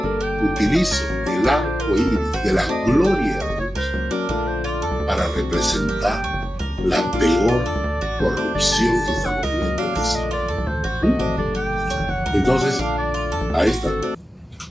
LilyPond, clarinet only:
\new Staff \with { instrumentName = "Clarinet" } { \time 4/4 \key g \minor \tempo 4 = 169 bes'8 g''4. ees''8 cis''4 d''8~ | d''8 c''8 bes'4 a'8 c''8 c''8 ees''8 | d''8 g''4 ees''8 cis''8 c''4 ais'8~ | ais'8 c''8 d''2~ d''8 r8 |
bes'4 g''4 r2 | f''4 d''2 c''4 | d''8 a''4. fis''8 ees''4 f''8~ | f''8 ees''8 d''4 c''4 ees''4 |
d''8 g''4. fis''4 fis''4 | f''8 d''4.~ d''16 r8. a'4 | }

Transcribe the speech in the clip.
Utilizo el arco iris de la gloria de Dios para representar la peor corrupción que estamos viviendo en la historia. ¿Mm? Entonces, ahí está.